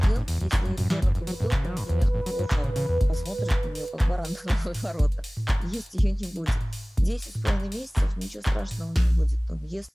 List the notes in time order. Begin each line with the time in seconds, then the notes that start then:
0.03 F#2, kick, clap, closed hi-hat
0.16 A2, closed hi-hat
0.28 E2, open hi-hat
0.41 E2, closed hi-hat
0.52 F#2, kick, snare, clap, closed hi-hat
0.65 F#2, closed hi-hat, high tom
0.78 F#2, mid tom, open hi-hat
0.90 E3, snare, closed hi-hat
1.02 F#2 B4, kick, closed hi-hat
1.15 F#2, closed hi-hat
1.27 F#3, open hi-hat
1.40 F#2, mid tom
1.52 C#3, kick, clap, closed hi-hat
1.65 F#3, closed hi-hat
1.77 F#2, open hi-hat
1.89 E2, closed hi-hat
2.01 F#2, kick, closed hi-hat
2.14 A2
2.26 F#3, open hi-hat
2.39 G2, closed hi-hat
2.51 C#3, kick, clap, closed hi-hat, mid tom
2.64 C#3, closed hi-hat, mid tom
2.76 C#3, open hi-hat
2.89 E2
3.01 kick, closed hi-hat
3.13 closed hi-hat
3.26 open hi-hat
3.38 mid tom
3.50 kick, clap, closed hi-hat
3.63 closed hi-hat
3.75 open hi-hat
3.88 closed hi-hat
4.00 kick, clap, closed hi-hat
4.25 open hi-hat
4.37 closed hi-hat
4.49 kick, clap, closed hi-hat
4.62 closed hi-hat
4.74 mid tom, open hi-hat
4.99 kick, closed hi-hat
5.12 closed hi-hat
5.24 open hi-hat
5.37 mid tom
5.48 kick, clap, closed hi-hat
5.61 closed hi-hat
5.73 open hi-hat
5.86 closed hi-hat
5.98 kick, closed hi-hat
6.23 open hi-hat
6.36 closed hi-hat
6.47 kick, clap, closed hi-hat, mid tom
6.61 closed hi-hat, mid tom
6.73 open hi-hat
6.97 kick, closed hi-hat
7.10 closed hi-hat
7.22 open hi-hat
7.35 mid tom
7.47 kick, clap, closed hi-hat
7.60 closed hi-hat
7.72 open hi-hat
7.84 closed hi-hat
7.96 kick, clap, closed hi-hat
8.21 open hi-hat
8.34 closed hi-hat
8.46 kick, clap, closed hi-hat
8.59 closed hi-hat
8.71 mid tom, open hi-hat
8.96 kick, snare, open hi-hat